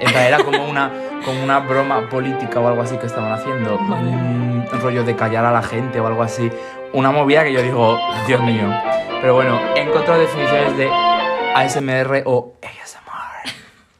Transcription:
0.07 0.53 G#1 medium
0.07 0.53 G#2 medium
0.07 0.33 C4 medium
0.07 0.59 A#4 medium
0.07 0.33 C5 medium
0.33 0.58 G#3 medium
0.33 0.41 G#4 medium
0.57 1.04 G#1 medium
0.57 1.04 G#2 medium
0.57 0.84 A#3 medium
0.57 1.09 G#4 soft
0.57 0.83 A#4 medium
0.83 1.09 C4 medium
0.83 1.09 C5 medium
1.08 1.55 F1 medium
1.08 1.55 F2 medium
1.08 1.17 D4 medium
1.08 1.59 A4 medium
1.08 1.35 D5 medium
1.35 1.60 C4 medium
1.35 1.61 C5 medium
1.61 2.05 F1 medium
1.61 2.05 F2 medium
1.61 2.10 A4 medium
1.61 1.94 C5 medium
1.61 1.94 C6 medium
1.93 2.01 A4 medium
1.93 2.00 A5 medium
2.10 2.56 D2 medium
2.10 2.55 D3 medium
2.10 2.44 G4 medium
2.10 2.61 A#4 medium
2.10 2.43 G5 medium
2.43 2.61 F4 medium
2.43 2.60 F5 medium
2.59 3.06 C2 medium
2.59 3.05 C3 medium
2.59 2.86 G4 medium
2.59 3.11 C5 medium
2.59 2.67 G5 medium
2.84 3.11 E4 medium
2.84 2.92 E5 medium
3.11 3.57 C2 medium
3.11 3.56 C3 medium
3.11 3.62 C5 medium
3.11 3.45 E5 medium
3.11 3.44 E6 medium
3.45 3.62 C5 medium
3.45 3.52 C6 medium
3.62 4.08 A1 medium
3.62 4.07 A2 medium
3.62 4.13 F4 medium
3.62 3.96 A#4 medium
3.62 3.96 A#5 medium
3.96 4.03 A4 medium
3.96 4.13 A5 medium
4.13 4.59 A#1 medium
4.13 4.58 A#2 medium
4.13 4.21 E4 medium
4.13 5.15 G4 medium
4.13 4.39 E5 medium
4.37 4.47 D4 medium
4.37 4.64 D5 medium
4.64 5.10 A#1 medium
4.64 5.10 A#2 medium
4.64 4.98 D5 medium
4.64 4.98 D6 medium
4.97 5.03 A#4 medium
4.97 5.02 A#5 medium
5.02 5.16 G4 medium
5.02 5.16 G5 medium
5.16 5.63 A#1 medium
5.16 5.63 A#2 medium
5.16 5.51 E4 medium
5.16 5.68 G4 soft
5.16 5.50 E5 medium
5.51 5.69 D4 medium
5.51 5.69 D5 soft
5.69 6.16 C2 medium
5.69 6.17 C3 medium
5.69 7.00 C4 medium
5.69 6.18 A4 soft
5.69 7.04 C5 medium
6.22 6.70 C2 medium
6.22 6.70 C3 medium
6.22 6.32 A4 medium
6.49 6.57 A#4 medium
6.76 7.23 C2 medium
6.76 7.23 C3 medium
6.76 7.02 C5 medium
7.03 7.29 D5 soft
7.29 7.75 F1 medium
7.29 7.75 F2 medium
7.29 7.37 A3 medium
7.29 7.37 F4 medium
7.29 7.54 F4 medium
7.29 7.38 D5 medium
7.54 7.62 A3 soft
7.54 7.82 E4 medium
7.54 7.63 F4 medium
7.54 7.63 C5 medium
7.81 8.27 F1 medium
7.81 8.26 F2 medium
7.81 7.89 A3 medium
7.81 7.89 F4 medium
7.81 8.16 F5 medium
7.81 8.15 C6 loud
8.07 8.15 A3 medium
8.07 8.15 F4 medium
8.15 8.32 C5 medium
8.15 8.32 A5 medium
8.31 8.78 F1 medium
8.31 8.78 F2 medium
8.31 8.41 A3 medium
8.31 8.40 F4 medium
8.31 8.66 A#4 medium
8.31 8.65 G5 medium
8.58 8.66 A3 medium
8.58 8.66 F4 medium
8.66 8.83 A4 medium
8.66 8.83 F5 medium
8.83 9.30 G1 medium
8.83 9.30 G2 medium
8.83 8.91 A#3 medium
8.83 8.91 E4 medium
8.83 8.92 G4 medium
8.83 9.09 E5 loud
9.09 9.18 A#3 medium
9.09 9.18 E4 medium
9.09 9.36 F4 medium
9.09 9.17 D5 loud
9.35 9.81 G1 loud
9.35 9.81 G2 medium
9.35 9.43 A#3 medium
9.35 9.43 E4 medium
9.35 9.88 E4 medium
9.35 9.86 C5 loud
9.61 9.69 A#3 medium
9.61 9.70 E4 medium
9.87 10.31 G1 medium
9.87 10.32 G2 medium
9.87 9.95 A#3 medium
9.87 10.13 D4 loud
9.87 9.95 E4 medium
9.87 10.12 A#4 loud
10.12 10.21 A#3 medium
10.12 10.21 E4 medium
10.12 10.38 E4 loud
10.12 10.37 C5 loud
10.37 10.82 A1 loud
10.37 10.81 A2 loud
10.37 10.46 A3 medium
10.37 10.45 F4 medium
10.37 10.63 F4 loud
10.37 10.62 D5 loud
10.61 10.71 A3 medium
10.61 10.71 E4 medium
10.61 10.71 F4 medium
10.61 10.87 C5 loud
10.86 11.32 A1 loud
10.86 11.32 A2 medium
10.86 10.96 A3 medium
10.86 10.96 F4 medium
10.86 11.21 F5 loud
10.86 11.20 C6 loud
11.13 11.21 A3 medium
11.13 11.21 F4 medium
11.20 11.38 C5 loud
11.20 11.38 A5 loud
11.38 11.80 A#1 medium
11.38 11.80 A#2 medium
11.38 11.47 C#4 medium
11.38 11.46 F#4 medium
11.38 11.72 A#4 loud
11.38 11.72 F#5 loud
11.63 11.71 C#4 medium
11.63 11.71 F#4 medium
11.73 11.80 G#4 medium
11.73 11.80 F5 medium

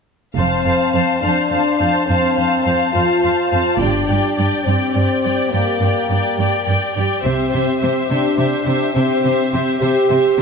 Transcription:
0.35 0.63 F1 soft
0.35 0.45 F2 soft
0.35 1.17 C4 soft
0.35 0.64 C5 soft
0.35 0.63 F5 soft
0.35 0.64 A5 soft
0.64 0.73 F2 soft
0.64 0.93 C5 soft
0.64 0.90 F5 soft
0.64 0.93 A5 soft
0.92 1.01 F2 soft
0.92 1.22 C5 soft
0.92 1.19 F5 soft
0.92 1.22 A5 soft
1.20 1.30 F2 soft
1.20 2.06 D4 medium
1.20 1.50 C5 soft
1.20 1.48 F5 soft
1.20 1.51 A5 soft
1.49 1.59 F2 soft
1.49 1.78 C5 soft
1.49 1.77 F5 soft
1.49 1.78 A5 soft
1.78 1.88 F2 soft
1.78 2.07 C5 soft
1.78 2.07 F5 soft
1.78 2.07 A5 soft
2.06 2.17 F2 soft
2.06 2.93 C4 medium
2.06 2.35 C5 soft
2.06 2.36 F5 soft
2.06 2.36 A5 soft
2.36 2.45 F2 soft
2.36 2.63 C5 soft
2.36 2.62 F5 soft
2.36 2.65 A5 soft
2.63 2.74 F2 soft
2.63 2.92 C5 soft
2.63 2.90 F5 soft
2.67 2.94 A5 soft
2.92 3.03 F2 soft
2.92 3.77 F4 medium
2.92 3.21 C5 soft
2.92 3.20 F5 soft
2.96 3.23 A5 soft
3.21 3.31 F2 soft
3.21 3.48 C5 soft
3.21 3.48 F5 soft
3.25 3.51 A5 soft
3.49 3.60 F2 soft
3.49 3.78 C5 soft
3.49 3.78 F5 soft
3.49 3.80 A5 soft
3.79 4.06 G1 soft
3.79 3.88 G2 soft
3.79 4.65 D4 medium
3.79 4.06 G4 soft
3.79 4.07 D5 soft
3.79 4.08 G5 soft
4.07 4.16 G2 soft
4.07 4.34 G4 soft
4.07 4.36 D5 soft
4.07 4.37 G5 soft
4.35 4.46 G2 soft
4.35 4.64 G4 soft
4.35 4.64 D5 soft
4.35 4.66 G5 soft
4.65 4.74 G2 soft
4.65 5.51 C4 medium
4.65 4.93 G4 soft
4.65 4.93 D5 soft
4.65 4.94 G5 soft
4.94 5.03 G2 soft
4.94 5.21 G4 soft
4.94 5.22 D5 soft
4.94 5.23 G5 soft
5.22 5.31 G2 soft
5.22 5.50 G4 soft
5.22 5.51 D5 soft
5.22 5.51 G5 soft
5.49 5.60 G2 soft
5.49 6.94 A#3 soft
5.49 5.79 G4 soft
5.49 5.80 G5 soft
5.54 5.81 D5 soft
5.80 5.88 G2 soft
5.80 6.08 G4 soft
5.80 6.09 D5 soft
5.80 6.09 G5 soft
6.09 6.17 G2 soft
6.09 6.36 G4 soft
6.09 6.37 D5 soft
6.09 6.38 G5 soft
6.37 6.46 G2 soft
6.37 6.65 G4 soft
6.37 6.65 D5 soft
6.37 6.65 G5 soft
6.66 6.75 G2 soft
6.66 6.93 G4 soft
6.66 6.94 D5 soft
6.66 6.94 G5 soft
6.95 7.04 G2 soft
6.95 7.22 G4 soft
6.95 7.23 D5 soft
6.95 7.23 G5 soft
7.22 7.50 C2 soft
7.22 7.32 C3 soft
7.22 8.04 C4 medium
7.22 7.51 G4 soft
7.22 7.50 C5 soft
7.22 7.50 E5 soft
7.51 7.61 C3 soft
7.51 7.80 G4 soft
7.51 7.80 C5 soft
7.51 7.78 E5 soft
7.79 7.90 C3 soft
7.79 8.08 G4 soft
7.79 8.08 C5 soft
7.79 8.08 E5 soft
8.09 8.18 C3 soft
8.09 8.93 D4 medium
8.09 8.36 G4 soft
8.09 8.37 C5 soft
8.09 8.36 E5 soft
8.37 8.46 C3 soft
8.37 8.64 G4 soft
8.37 8.65 C5 soft
8.37 8.66 E5 soft
8.65 8.74 C3 soft
8.65 8.93 G4 soft
8.65 8.94 C5 soft
8.65 8.94 E5 soft
8.94 9.03 C3 soft
8.94 9.79 C4 medium
8.94 9.21 G4 soft
8.94 9.22 C5 soft
8.94 9.23 E5 soft
9.23 9.32 C3 soft
9.23 9.50 G4 soft
9.23 9.50 C5 soft
9.23 9.52 E5 soft
9.51 9.61 C3 soft
9.51 9.79 G4 soft
9.51 9.79 C5 soft
9.51 9.79 E5 soft
9.80 9.89 C3 soft
9.80 10.41 G4 medium
9.80 10.08 G4 soft
9.80 10.08 C5 soft
9.80 10.08 E5 soft
10.09 10.18 C3 soft
10.09 10.36 G4 soft
10.09 10.37 C5 soft
10.09 10.37 E5 soft
10.37 10.41 C3 soft
10.37 10.41 G4 soft
10.37 10.41 C5 soft

